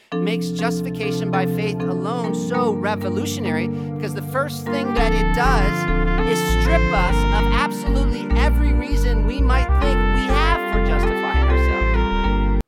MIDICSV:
0, 0, Header, 1, 5, 480
1, 0, Start_track
1, 0, Key_signature, -2, "minor"
1, 0, Tempo, 606061
1, 96, Time_signature, 4, 2, 24, 8
1, 9985, End_track
2, 0, Start_track
2, 0, Title_t, "Trumpet"
2, 0, Program_c, 0, 56
2, 3700, Note_on_c, 0, 65, 76
2, 3833, Note_on_c, 0, 67, 87
2, 3845, Note_off_c, 0, 65, 0
2, 3941, Note_on_c, 0, 69, 103
2, 3953, Note_off_c, 0, 67, 0
2, 4313, Note_on_c, 0, 67, 90
2, 4325, Note_off_c, 0, 69, 0
2, 4422, Note_on_c, 0, 65, 91
2, 4434, Note_off_c, 0, 67, 0
2, 4788, Note_off_c, 0, 65, 0
2, 4793, Note_on_c, 0, 65, 92
2, 4902, Note_on_c, 0, 69, 106
2, 4913, Note_off_c, 0, 65, 0
2, 5273, Note_on_c, 0, 72, 115
2, 5285, Note_off_c, 0, 69, 0
2, 5622, Note_on_c, 0, 70, 98
2, 5634, Note_off_c, 0, 72, 0
2, 6099, Note_off_c, 0, 70, 0
2, 7541, Note_on_c, 0, 65, 80
2, 7674, Note_on_c, 0, 67, 88
2, 7686, Note_off_c, 0, 65, 0
2, 7783, Note_on_c, 0, 69, 107
2, 7794, Note_off_c, 0, 67, 0
2, 8154, Note_on_c, 0, 67, 92
2, 8166, Note_off_c, 0, 69, 0
2, 8262, Note_on_c, 0, 65, 93
2, 8274, Note_off_c, 0, 67, 0
2, 8629, Note_off_c, 0, 65, 0
2, 8634, Note_on_c, 0, 65, 93
2, 8743, Note_on_c, 0, 69, 108
2, 8755, Note_off_c, 0, 65, 0
2, 9052, Note_on_c, 0, 74, 83
2, 9063, Note_off_c, 0, 69, 0
2, 9114, Note_on_c, 0, 72, 115
2, 9126, Note_off_c, 0, 74, 0
2, 9462, Note_on_c, 0, 70, 105
2, 9474, Note_off_c, 0, 72, 0
2, 9939, Note_off_c, 0, 70, 0
2, 9985, End_track
3, 0, Start_track
3, 0, Title_t, "Marimba"
3, 0, Program_c, 1, 12
3, 93, Note_on_c, 1, 53, 91
3, 94, Note_on_c, 1, 60, 81
3, 96, Note_on_c, 1, 62, 83
3, 97, Note_on_c, 1, 69, 97
3, 434, Note_off_c, 1, 53, 0
3, 435, Note_off_c, 1, 60, 0
3, 436, Note_off_c, 1, 62, 0
3, 437, Note_off_c, 1, 69, 0
3, 465, Note_on_c, 1, 53, 67
3, 467, Note_on_c, 1, 60, 62
3, 468, Note_on_c, 1, 62, 65
3, 470, Note_on_c, 1, 69, 75
3, 576, Note_off_c, 1, 53, 0
3, 577, Note_off_c, 1, 60, 0
3, 578, Note_off_c, 1, 62, 0
3, 578, Note_off_c, 1, 69, 0
3, 813, Note_on_c, 1, 53, 74
3, 815, Note_on_c, 1, 60, 67
3, 816, Note_on_c, 1, 62, 67
3, 818, Note_on_c, 1, 69, 81
3, 948, Note_off_c, 1, 53, 0
3, 948, Note_off_c, 1, 60, 0
3, 949, Note_off_c, 1, 62, 0
3, 950, Note_off_c, 1, 69, 0
3, 1054, Note_on_c, 1, 53, 86
3, 1055, Note_on_c, 1, 60, 79
3, 1056, Note_on_c, 1, 62, 78
3, 1058, Note_on_c, 1, 69, 98
3, 1395, Note_off_c, 1, 53, 0
3, 1396, Note_off_c, 1, 60, 0
3, 1396, Note_off_c, 1, 62, 0
3, 1397, Note_off_c, 1, 69, 0
3, 1425, Note_on_c, 1, 53, 72
3, 1426, Note_on_c, 1, 60, 70
3, 1428, Note_on_c, 1, 62, 68
3, 1429, Note_on_c, 1, 69, 81
3, 1536, Note_off_c, 1, 53, 0
3, 1537, Note_off_c, 1, 60, 0
3, 1537, Note_off_c, 1, 62, 0
3, 1538, Note_off_c, 1, 69, 0
3, 1773, Note_on_c, 1, 55, 75
3, 1775, Note_on_c, 1, 58, 68
3, 1776, Note_on_c, 1, 62, 69
3, 1778, Note_on_c, 1, 70, 81
3, 1908, Note_off_c, 1, 55, 0
3, 1909, Note_off_c, 1, 58, 0
3, 1909, Note_off_c, 1, 62, 0
3, 1910, Note_off_c, 1, 70, 0
3, 2013, Note_on_c, 1, 55, 93
3, 2014, Note_on_c, 1, 58, 82
3, 2016, Note_on_c, 1, 62, 79
3, 2017, Note_on_c, 1, 70, 95
3, 2355, Note_off_c, 1, 55, 0
3, 2355, Note_off_c, 1, 58, 0
3, 2356, Note_off_c, 1, 62, 0
3, 2357, Note_off_c, 1, 70, 0
3, 2385, Note_on_c, 1, 55, 70
3, 2387, Note_on_c, 1, 58, 61
3, 2388, Note_on_c, 1, 62, 62
3, 2390, Note_on_c, 1, 70, 76
3, 2496, Note_off_c, 1, 55, 0
3, 2497, Note_off_c, 1, 58, 0
3, 2497, Note_off_c, 1, 62, 0
3, 2498, Note_off_c, 1, 70, 0
3, 2733, Note_on_c, 1, 55, 74
3, 2734, Note_on_c, 1, 58, 68
3, 2736, Note_on_c, 1, 62, 68
3, 2738, Note_on_c, 1, 70, 82
3, 2868, Note_off_c, 1, 55, 0
3, 2868, Note_off_c, 1, 58, 0
3, 2869, Note_off_c, 1, 62, 0
3, 2870, Note_off_c, 1, 70, 0
3, 3693, Note_on_c, 1, 55, 78
3, 3694, Note_on_c, 1, 58, 69
3, 3696, Note_on_c, 1, 62, 68
3, 3698, Note_on_c, 1, 70, 84
3, 3827, Note_off_c, 1, 55, 0
3, 3828, Note_off_c, 1, 58, 0
3, 3829, Note_off_c, 1, 62, 0
3, 3830, Note_off_c, 1, 70, 0
3, 3932, Note_on_c, 1, 53, 94
3, 3934, Note_on_c, 1, 60, 85
3, 3936, Note_on_c, 1, 62, 86
3, 3937, Note_on_c, 1, 69, 105
3, 4274, Note_off_c, 1, 53, 0
3, 4275, Note_off_c, 1, 60, 0
3, 4276, Note_off_c, 1, 62, 0
3, 4277, Note_off_c, 1, 69, 0
3, 4305, Note_on_c, 1, 53, 73
3, 4306, Note_on_c, 1, 60, 67
3, 4308, Note_on_c, 1, 62, 67
3, 4309, Note_on_c, 1, 69, 83
3, 4416, Note_off_c, 1, 53, 0
3, 4417, Note_off_c, 1, 60, 0
3, 4417, Note_off_c, 1, 62, 0
3, 4418, Note_off_c, 1, 69, 0
3, 4653, Note_on_c, 1, 53, 76
3, 4654, Note_on_c, 1, 60, 71
3, 4656, Note_on_c, 1, 62, 74
3, 4658, Note_on_c, 1, 69, 87
3, 4788, Note_off_c, 1, 53, 0
3, 4788, Note_off_c, 1, 60, 0
3, 4789, Note_off_c, 1, 62, 0
3, 4790, Note_off_c, 1, 69, 0
3, 4893, Note_on_c, 1, 53, 93
3, 4894, Note_on_c, 1, 60, 85
3, 4896, Note_on_c, 1, 62, 88
3, 4898, Note_on_c, 1, 69, 106
3, 5235, Note_off_c, 1, 53, 0
3, 5235, Note_off_c, 1, 60, 0
3, 5236, Note_off_c, 1, 62, 0
3, 5237, Note_off_c, 1, 69, 0
3, 5266, Note_on_c, 1, 53, 77
3, 5267, Note_on_c, 1, 60, 70
3, 5269, Note_on_c, 1, 62, 75
3, 5270, Note_on_c, 1, 69, 89
3, 5376, Note_off_c, 1, 53, 0
3, 5377, Note_off_c, 1, 60, 0
3, 5378, Note_off_c, 1, 62, 0
3, 5378, Note_off_c, 1, 69, 0
3, 5614, Note_on_c, 1, 55, 84
3, 5615, Note_on_c, 1, 58, 74
3, 5617, Note_on_c, 1, 62, 72
3, 5619, Note_on_c, 1, 70, 90
3, 5748, Note_off_c, 1, 55, 0
3, 5749, Note_off_c, 1, 58, 0
3, 5750, Note_off_c, 1, 62, 0
3, 5750, Note_off_c, 1, 70, 0
3, 5853, Note_on_c, 1, 55, 96
3, 5855, Note_on_c, 1, 58, 84
3, 5856, Note_on_c, 1, 62, 84
3, 5858, Note_on_c, 1, 70, 106
3, 6195, Note_off_c, 1, 55, 0
3, 6196, Note_off_c, 1, 58, 0
3, 6196, Note_off_c, 1, 62, 0
3, 6197, Note_off_c, 1, 70, 0
3, 6225, Note_on_c, 1, 55, 76
3, 6227, Note_on_c, 1, 58, 68
3, 6228, Note_on_c, 1, 62, 67
3, 6230, Note_on_c, 1, 70, 80
3, 6336, Note_off_c, 1, 55, 0
3, 6337, Note_off_c, 1, 58, 0
3, 6338, Note_off_c, 1, 62, 0
3, 6338, Note_off_c, 1, 70, 0
3, 6574, Note_on_c, 1, 55, 79
3, 6575, Note_on_c, 1, 58, 76
3, 6577, Note_on_c, 1, 62, 74
3, 6578, Note_on_c, 1, 70, 87
3, 6708, Note_off_c, 1, 55, 0
3, 6709, Note_off_c, 1, 58, 0
3, 6710, Note_off_c, 1, 62, 0
3, 6710, Note_off_c, 1, 70, 0
3, 7773, Note_on_c, 1, 55, 96
3, 7774, Note_on_c, 1, 60, 86
3, 7776, Note_on_c, 1, 65, 88
3, 7778, Note_on_c, 1, 69, 103
3, 8115, Note_off_c, 1, 55, 0
3, 8115, Note_off_c, 1, 60, 0
3, 8116, Note_off_c, 1, 65, 0
3, 8117, Note_off_c, 1, 69, 0
3, 8145, Note_on_c, 1, 55, 76
3, 8147, Note_on_c, 1, 60, 69
3, 8149, Note_on_c, 1, 65, 72
3, 8150, Note_on_c, 1, 69, 86
3, 8256, Note_off_c, 1, 55, 0
3, 8257, Note_off_c, 1, 60, 0
3, 8258, Note_off_c, 1, 65, 0
3, 8259, Note_off_c, 1, 69, 0
3, 8493, Note_on_c, 1, 55, 79
3, 8495, Note_on_c, 1, 60, 71
3, 8497, Note_on_c, 1, 65, 73
3, 8498, Note_on_c, 1, 69, 88
3, 8628, Note_off_c, 1, 55, 0
3, 8629, Note_off_c, 1, 60, 0
3, 8630, Note_off_c, 1, 65, 0
3, 8630, Note_off_c, 1, 69, 0
3, 8733, Note_on_c, 1, 55, 101
3, 8735, Note_on_c, 1, 60, 91
3, 8737, Note_on_c, 1, 65, 86
3, 8738, Note_on_c, 1, 69, 106
3, 9075, Note_off_c, 1, 55, 0
3, 9076, Note_off_c, 1, 60, 0
3, 9077, Note_off_c, 1, 65, 0
3, 9077, Note_off_c, 1, 69, 0
3, 9105, Note_on_c, 1, 55, 80
3, 9106, Note_on_c, 1, 60, 76
3, 9108, Note_on_c, 1, 65, 75
3, 9110, Note_on_c, 1, 69, 90
3, 9216, Note_off_c, 1, 55, 0
3, 9217, Note_off_c, 1, 60, 0
3, 9218, Note_off_c, 1, 65, 0
3, 9218, Note_off_c, 1, 69, 0
3, 9453, Note_on_c, 1, 55, 81
3, 9454, Note_on_c, 1, 60, 74
3, 9456, Note_on_c, 1, 65, 75
3, 9457, Note_on_c, 1, 69, 89
3, 9587, Note_off_c, 1, 55, 0
3, 9588, Note_off_c, 1, 60, 0
3, 9589, Note_off_c, 1, 65, 0
3, 9590, Note_off_c, 1, 69, 0
3, 9692, Note_on_c, 1, 55, 97
3, 9694, Note_on_c, 1, 58, 89
3, 9695, Note_on_c, 1, 62, 85
3, 9697, Note_on_c, 1, 70, 107
3, 9985, Note_off_c, 1, 55, 0
3, 9985, Note_off_c, 1, 58, 0
3, 9985, Note_off_c, 1, 62, 0
3, 9985, Note_off_c, 1, 70, 0
3, 9985, End_track
4, 0, Start_track
4, 0, Title_t, "Ambient pad"
4, 0, Program_c, 2, 92
4, 95, Note_on_c, 2, 38, 86
4, 95, Note_on_c, 2, 48, 77
4, 95, Note_on_c, 2, 53, 92
4, 1759, Note_off_c, 2, 38, 0
4, 1759, Note_off_c, 2, 48, 0
4, 1759, Note_off_c, 2, 53, 0
4, 1775, Note_on_c, 2, 43, 82
4, 1775, Note_on_c, 2, 50, 72
4, 1775, Note_on_c, 2, 58, 88
4, 3914, Note_off_c, 2, 43, 0
4, 3914, Note_off_c, 2, 50, 0
4, 3914, Note_off_c, 2, 58, 0
4, 3935, Note_on_c, 2, 50, 90
4, 3935, Note_on_c, 2, 65, 98
4, 3936, Note_on_c, 2, 60, 79
4, 5599, Note_off_c, 2, 50, 0
4, 5599, Note_off_c, 2, 60, 0
4, 5599, Note_off_c, 2, 65, 0
4, 5614, Note_on_c, 2, 62, 79
4, 5615, Note_on_c, 2, 55, 88
4, 5615, Note_on_c, 2, 70, 97
4, 7753, Note_off_c, 2, 62, 0
4, 7754, Note_off_c, 2, 55, 0
4, 7754, Note_off_c, 2, 70, 0
4, 7777, Note_on_c, 2, 55, 90
4, 7777, Note_on_c, 2, 65, 82
4, 7777, Note_on_c, 2, 67, 96
4, 9677, Note_off_c, 2, 55, 0
4, 9677, Note_off_c, 2, 65, 0
4, 9677, Note_off_c, 2, 67, 0
4, 9695, Note_on_c, 2, 70, 99
4, 9696, Note_on_c, 2, 55, 86
4, 9696, Note_on_c, 2, 62, 78
4, 9985, Note_off_c, 2, 55, 0
4, 9985, Note_off_c, 2, 62, 0
4, 9985, Note_off_c, 2, 70, 0
4, 9985, End_track
5, 0, Start_track
5, 0, Title_t, "Sub bass"
5, 0, Program_c, 3, 38
5, 3935, Note_on_c, 3, 26, 106
5, 4229, Note_off_c, 3, 26, 0
5, 4306, Note_on_c, 3, 29, 83
5, 4497, Note_off_c, 3, 29, 0
5, 4655, Note_on_c, 3, 26, 91
5, 4949, Note_off_c, 3, 26, 0
5, 5135, Note_on_c, 3, 33, 88
5, 5430, Note_off_c, 3, 33, 0
5, 5507, Note_on_c, 3, 29, 93
5, 5593, Note_off_c, 3, 29, 0
5, 5615, Note_on_c, 3, 31, 112
5, 5995, Note_off_c, 3, 31, 0
5, 6227, Note_on_c, 3, 31, 95
5, 6417, Note_off_c, 3, 31, 0
5, 6575, Note_on_c, 3, 34, 95
5, 6955, Note_off_c, 3, 34, 0
5, 7056, Note_on_c, 3, 31, 93
5, 7350, Note_off_c, 3, 31, 0
5, 7428, Note_on_c, 3, 34, 88
5, 7618, Note_off_c, 3, 34, 0
5, 7668, Note_on_c, 3, 36, 87
5, 7753, Note_off_c, 3, 36, 0
5, 7776, Note_on_c, 3, 29, 113
5, 8070, Note_off_c, 3, 29, 0
5, 8148, Note_on_c, 3, 31, 99
5, 8338, Note_off_c, 3, 31, 0
5, 8496, Note_on_c, 3, 29, 104
5, 8790, Note_off_c, 3, 29, 0
5, 8976, Note_on_c, 3, 36, 95
5, 9270, Note_off_c, 3, 36, 0
5, 9348, Note_on_c, 3, 33, 99
5, 9538, Note_off_c, 3, 33, 0
5, 9588, Note_on_c, 3, 26, 93
5, 9673, Note_off_c, 3, 26, 0
5, 9696, Note_on_c, 3, 31, 109
5, 9985, Note_off_c, 3, 31, 0
5, 9985, End_track
0, 0, End_of_file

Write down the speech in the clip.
makes justification by faith alone so revolutionary, because the first thing that it does is strip us of absolutely every reason we might think we have for justifying ourselves.